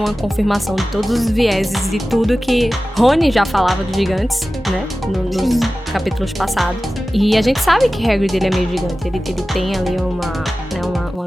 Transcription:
0.06 D#1 D#3, open hi-hat
0.19 C4, closed hi-hat, mid tom
0.31 G#4, kick, closed hi-hat, low woodblock
0.43 D#3
0.55 F1 C4, open hi-hat
0.67 G#4, closed hi-hat, low woodblock
0.79 D#3, kick, clap, closed hi-hat, mid tom
0.91 C4
1.03 F1 G#4, open hi-hat, low woodblock
1.15 D#3, closed hi-hat
1.27 C4, kick, closed hi-hat
1.40 G#4, mid tom, low woodblock
1.51 F1 D#3, open hi-hat
1.64 C4, open hi-hat
1.76 G#4, kick, clap, closed hi-hat, low woodblock
1.88 D#3
2.00 D#1 C4, mid tom, open hi-hat
2.12 G#4, closed hi-hat, low woodblock
2.24 D#3, kick, closed hi-hat
2.36 C4
2.48 F1 G#4, open hi-hat, low woodblock
2.61 D#3, closed hi-hat, mid tom
2.73 C4, kick, clap, closed hi-hat
2.85 G#4, low woodblock
2.97 F1 D#3, open hi-hat
3.09 C4, closed hi-hat
3.21 A#4, kick, closed hi-hat, mid tom, low woodblock
3.33 D#3
3.45 D#1 C4, open hi-hat
3.57 A#4, closed hi-hat, low woodblock
3.69 D#3, kick, clap, closed hi-hat
3.81 C4, mid tom
3.93 D#1 A#4, open hi-hat, low woodblock
4.06 D#3, closed hi-hat
4.18 C4, kick, closed hi-hat
4.30 A#4, low woodblock
4.42 D#1 D#3, mid tom, open hi-hat
4.54 C4, closed hi-hat
4.66 A#4, kick, clap, closed hi-hat, low woodblock
4.78 D#3
4.90 D#1 C4, open hi-hat
5.02 A#4, closed hi-hat, mid tom, low woodblock
5.14 D#3, kick, closed hi-hat
5.27 C4
5.38 D#1 A#4, open hi-hat, low woodblock
5.51 D#3, open hi-hat
5.63 C4, kick, clap, closed hi-hat, mid tom
5.75 A#4, low woodblock
5.87 D#1 D#3, clap, open hi-hat
5.99 C4, closed hi-hat
6.11 A#4, kick, closed hi-hat, low woodblock
6.23 D#3, mid tom
6.35 D#1 G3, open hi-hat
6.48 A#3, closed hi-hat, low woodblock
6.60 A#3, kick, clap, closed hi-hat
6.72 A#3
6.84 D#1 D#3, mid tom, open hi-hat, low woodblock
6.96 C4, closed hi-hat
7.08 C4, kick, closed hi-hat
7.20 G#4
7.32 F1 D#3, mid tom, open hi-hat, low woodblock
7.44 C4, closed hi-hat
7.56 G#4, kick, clap, closed hi-hat
7.69 D#3, low woodblock
7.81 D#1 C4, open hi-hat
7.93 G#4, closed hi-hat, mid tom
8.05 D#3, kick, closed hi-hat, low woodblock
8.17 C4
8.29 F1 G#4, open hi-hat
8.41 D#3, closed hi-hat, low woodblock
8.53 C4, kick, clap, closed hi-hat, mid tom
8.65 G#4
8.77 F1 D#3, open hi-hat, low woodblock
8.90 C4, closed hi-hat
9.01 G#4, kick, closed hi-hat
9.14 D#3, mid tom, low woodblock
9.26 F1 C4, open hi-hat
9.38 G#4, open hi-hat
9.50 D#3, kick, clap, closed hi-hat, low woodblock
9.62 C4
9.74 D#1 G#4, mid tom, open hi-hat
9.86 D#3, closed hi-hat, low woodblock
9.98 C4, kick, closed hi-hat
10.11 G#4
10.22 F1 D#3, open hi-hat, low woodblock
10.35 C4, closed hi-hat, mid tom
10.47 G#4, kick, clap, closed hi-hat
10.59 D#3, low woodblock
10.71 F1 C4, open hi-hat
10.83 G#4, closed hi-hat
10.95 D#3, kick, closed hi-hat, mid tom, low woodblock
11.07 C#4

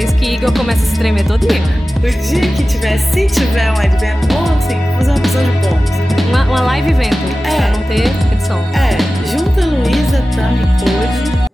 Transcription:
Already playing: B1 F#3 A3 D#4
0.01 shaker
0.09 kick
0.24 shaker
0.48 D#2, kick, low bongo, shaker
0.56 snare
0.71 kick, shaker
0.95 shaker
1.18 shaker
1.26 kick
1.42 low bongo, shaker
1.49 snare
1.65 kick, shaker
1.73 D#2
1.88 B1, shaker
1.96 C#2 C#3 G#3 E4 F#5, kick
2.12 shaker
2.35 low bongo, shaker
2.43 snare
2.58 kick, shaker
2.82 shaker
2.90 low bongo
3.13 kick
3.29 shaker
3.37 snare
3.52 shaker
3.76 shaker
3.84 kick
3.99 shaker
4.22 F#2, kick, low bongo, shaker
4.30 snare
4.46 kick, shaker
4.69 shaker
5.01 kick
5.16 low bongo, shaker
5.24 snare
5.40 shaker
5.63 shaker
5.71 kick
5.87 shaker
6.10 F#2, low bongo, shaker
6.18 snare
6.34 kick, shaker
6.57 shaker
6.65 C#2, low bongo
6.89 kick
7.04 shaker
7.12 C#2, snare
7.27 shaker
7.50 shaker
7.59 kick
7.74 shaker
7.97 F#2, kick, low bongo, shaker
8.05 snare
8.21 kick, shaker
8.44 shaker
8.76 kick
8.91 low bongo, shaker
8.99 snare
9.15 shaker
9.22 D#2
9.38 shaker
9.46 B1 F#3 B3 D#4, kick
9.62 shaker
9.85 low bongo, shaker
9.93 snare
10.08 kick, shaker
10.32 shaker
10.40 low bongo
10.63 kick
10.79 shaker
10.86 snare
11.02 shaker
11.25 shaker
11.34 kick

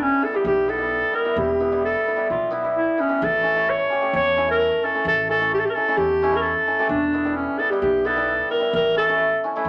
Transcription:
Already playing: G3
0.02 C#4
0.21 B3 E4 A4
0.33 G3 B3 E4 G4
0.44 B1 G4
0.68 B3 E4 A4
0.78 G3 B3 E4
1.12 B3 E4 A#4
1.24 G3 B3 E4
1.36 E1 G4
1.60 B3 E4
1.71 G3 B3 E4
1.85 A4
2.06 B3 E4
2.17 G3 B3 E4
2.30 B1 F4
2.51 B3 E4
2.63 G3 B3 E4
2.77 E4
2.98 B3 C#4 E4
3.09 G3 B3 E4
3.22 A1 A4
3.43 C#4 E4
3.55 A3 C#4 E4
3.70 C#5
3.89 C#4 G4
4.01 A3 C#4 G4
4.13 E2 C#5
4.37 C#4 E4
4.47 A3 C#4 E4 A#4
4.83 C#4 E4 A4
4.94 A3 C#4 E4
5.05 A1 A4
5.29 C#4 E4 A4
5.40 A3 C#4 E4
5.54 G4
5.59 A4
5.65 G4
5.69 A#4
5.74 C#4 E4 A4
5.88 A3 C#4 E4
5.97 E2 G4
6.22 C#4 E4
6.32 A3 C#4 E4
6.36 A#4
6.42 A4
6.67 C#4 E4
6.79 A3 C#4 G4
6.89 E1 D4
7.13 B3 E4
7.24 G3 B3 E4
7.36 C#4
7.59 B3 E4 A4
7.71 G3 B3 E4 G4
7.82 B1 G4
8.05 B3 E4 A4
8.16 G3 B3 E4
8.50 B3 E4 A#4
8.60 G3 B3 E4
8.73 A1 A#4
8.96 C#4 E4 A4
9.08 A3 C#4 E4
9.44 C#4 E4
9.56 A3 C#4 E4
9.65 E2

